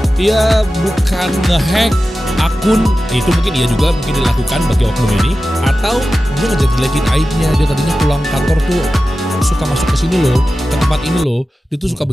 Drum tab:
CC |------------------------------------------------|x-----------------------------------------------|------------------------------------------------|------------------------------------------------|
HH |x--x--o--x--x--x--o--x--x--x--o--x--x--x--o--x--|x--x--o--x--x--x--o--x--x--x--o--x--x--x--o--x--|x--x--o--x--x--x--o--x--x--x--o--x--x--x--o--x--|x--x--o--x--x--x--o--x--x--x--o--x--x--x--o--x--|
SH |x--x-----x--x--x-----x--x--x-----x--x--x-----x--|x--x-----x--x--x-----x--x--x-----x--x--x-----x--|x--x-----x--x--x-----x--x--x-----x--x--x-----x--|x--x-----x--x--x-----x--x--x-----x--x--x-----x--|
CP |------------x-----------------------x-----------|------------x-----------------------x-----------|------------x--------------------x--x-----------|------------x-----------------------x-----------|
SD |------------------------o---o---o---o---o---o---|------------------------------------------------|------------------------------------------------|------------------------------------------------|
BD |o-----------o-----------o-----------o-----------|o-----------o-----------o-----------o-----------|o-----------o-----------o-----------o-----------|o-----------o-----------o-----------o-----------|

CC |------------------------------------------------|------------------------------------------------|
HH |x--x--o--x--x--x--o--x--x--x--o--x--x--x--o--x--|x--x--o--x--x--x--o--x--x--x--o--x--x--x--o--x--|
SH |x--x-----x--x--x-----x--x--x-----x--x--x-----x--|x--x-----x--x--x-----x--x--x-----x--x--x-----x--|
CP |------------x--------------------x--x-----------|------------x-----------------------x-----------|
SD |------------------------------------------------|------------------------------------------------|
BD |o-----------o-----------o-----------o-----------|o-----------o-----------o-----------o-----------|